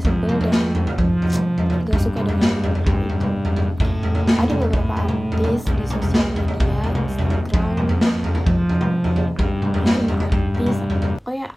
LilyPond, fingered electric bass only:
\new Staff \with { instrumentName = "Fingered electric bass" } { \clef bass \time 4/4 \key f \lydian \tempo 4 = 128 f,2 f2 | g,2 g,2 | a,2 a,2 | c,2 c,2 |
f,2 f2 | g,2 g,2 | }